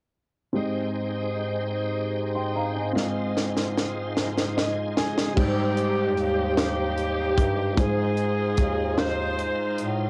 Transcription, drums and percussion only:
2.97 snare soft
3.37 snare soft
3.57 snare soft
3.77 snare medium
4.17 snare medium
4.37 snare medium
4.58 snare medium
4.97 snare medium
5.18 snare medium
5.37 kick medium
5.37 crash medium
5.77 closed hi-hat soft
6.17 closed hi-hat medium
6.57 snare medium
6.57 closed hi-hat medium
6.98 closed hi-hat soft
7.38 kick medium
7.38 closed hi-hat medium
7.78 kick medium
7.78 closed hi-hat medium
8.17 closed hi-hat soft
8.57 kick medium
8.57 closed hi-hat medium
8.98 snare medium
8.98 closed hi-hat medium
9.39 closed hi-hat soft
9.78 closed hi-hat soft

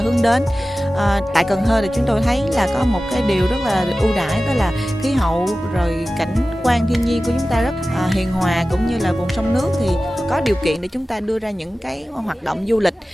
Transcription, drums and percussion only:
0.18 shaker medium
0.32 shaker soft
0.47 kick loud
0.47 shaker soft
0.77 shaker medium
1.06 kick loud
1.35 shaker medium
1.64 kick loud
1.64 shaker soft
1.94 shaker medium
2.23 kick loud
2.23 shaker soft
2.52 shaker medium
2.67 shaker soft
2.82 kick loud
2.82 shaker soft
3.11 shaker medium
3.41 kick loud
3.70 shaker medium
3.99 kick medium
3.99 shaker soft
4.29 shaker medium
4.58 kick loud
4.58 shaker soft
4.88 shaker medium
5.03 shaker soft
5.17 kick loud
5.17 shaker soft
5.47 shaker medium
5.76 kick loud
6.06 shaker medium
6.35 kick loud
6.35 shaker soft
6.65 shaker medium
6.94 finger snap medium
6.94 kick loud
6.94 shaker soft
7.24 shaker medium
7.39 shaker soft
7.53 kick medium
7.53 shaker soft
7.83 shaker medium
8.12 finger snap medium
8.12 kick loud
8.42 shaker medium
8.71 kick loud
8.71 shaker soft
9.00 shaker medium
9.29 finger snap medium
9.29 kick loud
9.29 shaker soft
9.59 shaker medium
9.73 shaker soft
9.88 kick loud
9.88 shaker soft
10.17 shaker medium
10.46 finger snap medium
10.46 kick loud

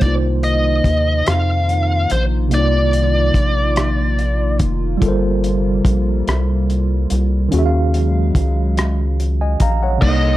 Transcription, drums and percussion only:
0.01 kick medium
0.01 closed hi-hat medium
0.43 closed hi-hat soft
0.84 kick medium
0.84 closed hi-hat medium
1.26 cross-stick loud
1.26 closed hi-hat medium
1.69 closed hi-hat soft
2.10 closed hi-hat medium
2.51 closed hi-hat medium
2.93 closed hi-hat soft
3.34 kick medium
3.34 closed hi-hat medium
3.76 cross-stick loud
3.76 closed hi-hat medium
4.19 closed hi-hat soft
4.59 kick medium
4.59 closed hi-hat medium
5.02 kick medium
5.02 closed hi-hat medium
5.44 closed hi-hat soft
5.85 kick medium
5.85 closed hi-hat medium
6.28 cross-stick medium
6.28 closed hi-hat medium
6.70 closed hi-hat soft
7.10 closed hi-hat medium
7.52 closed hi-hat medium
7.94 closed hi-hat soft
8.35 kick medium
8.35 closed hi-hat medium
8.77 cross-stick loud
8.77 closed hi-hat medium
9.20 closed hi-hat soft
9.60 kick medium
9.60 closed hi-hat medium
10.02 kick medium
10.02 crash loud

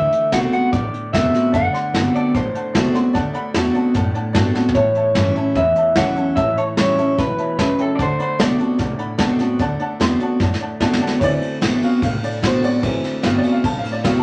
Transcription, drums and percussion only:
0.12 closed hi-hat medium
0.32 snare loud
0.32 closed hi-hat medium
0.53 closed hi-hat medium
0.73 kick loud
0.73 closed hi-hat medium
0.94 closed hi-hat medium
1.14 kick medium
1.14 snare loud
1.14 closed hi-hat medium
1.34 snare soft
1.34 closed hi-hat medium
1.54 kick loud
1.54 closed hi-hat medium
1.75 snare soft
1.75 closed hi-hat medium
1.94 snare loud
1.94 closed hi-hat medium
2.15 closed hi-hat medium
2.35 kick loud
2.35 closed hi-hat medium
2.55 closed hi-hat medium
2.75 kick medium
2.75 snare loud
2.75 closed hi-hat medium
2.95 snare soft
2.95 closed hi-hat medium
3.14 kick loud
3.14 snare soft
3.14 closed hi-hat medium
3.34 closed hi-hat medium
3.54 snare loud
3.54 closed hi-hat medium
3.75 closed hi-hat medium
3.94 kick loud
3.94 snare soft
3.94 closed hi-hat medium
4.15 closed hi-hat medium
4.35 kick medium
4.35 snare loud
4.35 closed hi-hat medium
4.55 snare medium
4.69 floor tom medium
4.74 kick loud
4.74 closed hi-hat medium
4.95 closed hi-hat medium
5.15 snare loud
5.15 closed hi-hat medium
5.36 closed hi-hat medium
5.55 kick loud
5.55 closed hi-hat medium
5.76 closed hi-hat medium
5.96 kick medium
5.96 snare loud
5.96 closed hi-hat medium
6.16 closed hi-hat medium
6.37 kick loud
6.37 closed hi-hat medium
6.57 closed hi-hat medium
6.77 snare loud
6.77 closed hi-hat medium
6.98 closed hi-hat medium
7.18 kick loud
7.18 snare soft
7.18 closed hi-hat medium
7.38 closed hi-hat medium
7.59 kick medium
7.59 snare loud
7.59 closed hi-hat medium
7.79 closed hi-hat medium
7.99 kick loud
7.99 snare soft
7.99 closed hi-hat medium
8.20 closed hi-hat medium
8.40 snare loud
8.40 closed hi-hat medium
8.60 closed hi-hat medium
8.79 kick loud
8.79 snare soft
8.79 closed hi-hat medium
8.99 closed hi-hat medium
9.18 kick medium
9.18 snare loud
9.18 closed hi-hat medium
9.39 snare soft
9.39 closed hi-hat medium
9.59 kick loud
9.59 closed hi-hat medium
9.80 closed hi-hat medium
10.01 snare loud
10.01 closed hi-hat medium
10.20 closed hi-hat medium
10.40 kick loud
10.40 snare medium
10.54 snare medium
10.80 kick medium
10.80 snare medium
10.93 snare loud
11.07 snare medium
11.21 kick loud
11.21 snare soft
11.21 ride medium
11.42 ride medium
11.62 snare loud
11.62 ride medium
11.83 ride medium
12.02 kick loud
12.02 ride medium
12.24 ride medium
12.43 kick medium
12.43 snare loud
12.43 ride medium
12.64 ride medium
12.83 kick loud
12.83 ride medium
13.04 snare soft
13.04 ride medium
13.23 snare loud
13.23 ride medium
13.43 ride medium
13.64 kick loud
13.64 ride medium
13.85 ride medium
14.04 kick medium
14.04 snare loud
14.04 ride medium

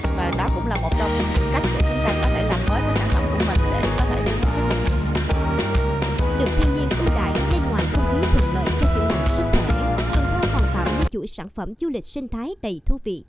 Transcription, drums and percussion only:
0.04 kick loud
0.04 closed hi-hat medium
0.33 cross-stick medium
0.33 closed hi-hat medium
0.48 kick medium
0.48 closed hi-hat medium
0.75 cross-stick medium
0.75 closed hi-hat medium
0.91 kick loud
0.91 crash loud
0.91 tambourine medium
1.20 snare loud
1.20 ride medium
1.20 tambourine medium
1.35 kick medium
1.35 clap medium
1.35 ride medium
1.35 tambourine medium
1.63 snare loud
1.63 ride medium
1.63 tambourine medium
1.80 kick loud
1.80 ride medium
1.80 tambourine medium
2.08 snare loud
2.08 ride medium
2.08 tambourine soft
2.23 kick medium
2.23 clap medium
2.23 ride medium
2.23 tambourine loud
2.50 snare loud
2.50 ride medium
2.50 tambourine medium
2.66 kick loud
2.66 ride medium
2.66 tambourine medium
2.95 snare loud
2.95 ride medium
2.95 tambourine medium
3.11 kick medium
3.11 clap medium
3.11 ride medium
3.11 tambourine medium
3.39 snare loud
3.39 ride medium
3.39 tambourine soft
3.54 kick loud
3.54 ride medium
3.54 tambourine medium
3.83 snare loud
3.83 ride medium
3.83 tambourine medium
3.99 kick medium
3.99 clap loud
3.99 ride medium
3.99 tambourine medium
4.26 snare loud
4.26 ride medium
4.26 tambourine medium
4.42 kick loud
4.42 ride medium
4.42 tambourine medium
4.71 snare loud
4.71 ride medium
4.71 tambourine medium
4.86 kick loud
4.86 clap medium
4.86 ride medium
4.86 tambourine medium
5.14 snare loud
5.14 ride medium
5.14 tambourine medium
5.30 kick loud
5.30 ride medium
5.30 tambourine medium
5.59 snare medium
5.59 ride medium
5.59 tambourine medium
5.75 kick medium
5.75 clap loud
5.75 ride medium
5.75 tambourine loud
6.02 snare loud
6.02 ride medium
6.02 tambourine medium
6.18 kick loud
6.18 ride medium
6.18 tambourine medium
6.46 snare loud
6.46 ride medium
6.46 tambourine medium
6.62 kick loud
6.62 clap medium
6.62 ride medium
6.62 tambourine medium
6.91 snare loud
6.91 ride medium
6.91 tambourine medium
7.07 kick loud
7.07 ride medium
7.07 tambourine medium
7.35 snare loud
7.35 ride medium
7.35 tambourine medium
7.51 kick medium
7.51 clap loud
7.51 ride medium
7.51 tambourine medium
7.78 snare loud
7.78 ride medium
7.78 tambourine medium
7.95 kick loud
7.95 ride medium
7.95 tambourine medium
8.23 snare loud
8.23 ride medium
8.23 tambourine medium
8.39 kick medium
8.39 clap medium
8.39 ride medium
8.39 tambourine medium
8.66 snare loud
8.66 ride medium
8.66 tambourine soft
8.82 kick loud
8.82 ride medium
8.82 tambourine medium
9.10 snare loud
9.10 ride soft
9.10 tambourine medium
9.26 kick medium
9.26 clap medium
9.26 ride medium
9.26 tambourine loud
9.53 snare loud
9.53 ride medium
9.53 tambourine medium
9.70 kick loud
9.70 ride medium
9.70 tambourine medium
9.98 snare loud
9.98 ride medium
9.98 tambourine soft
10.14 kick medium
10.14 clap medium
10.14 ride medium
10.14 tambourine medium
10.42 snare loud
10.42 ride medium
10.42 tambourine medium
10.58 kick loud
10.58 ride medium
10.58 tambourine medium
10.86 snare loud
10.86 ride medium
10.86 tambourine medium
11.02 kick medium
11.02 clap loud
11.02 ride medium
11.02 tambourine loud

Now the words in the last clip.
và đó cũng là một trong những cách để chúng ta có thể làm mới cái sản phẩm của mình để có thể thu hút khách được nhiều hơn. Được thiên nhiên ưu đãi nên ngoài không khí thuận lợi cho chữa lành sức khỏe, Cần Thơ còn tạo nên chuỗi sản phẩm du lịch sinh thái đầy thú vị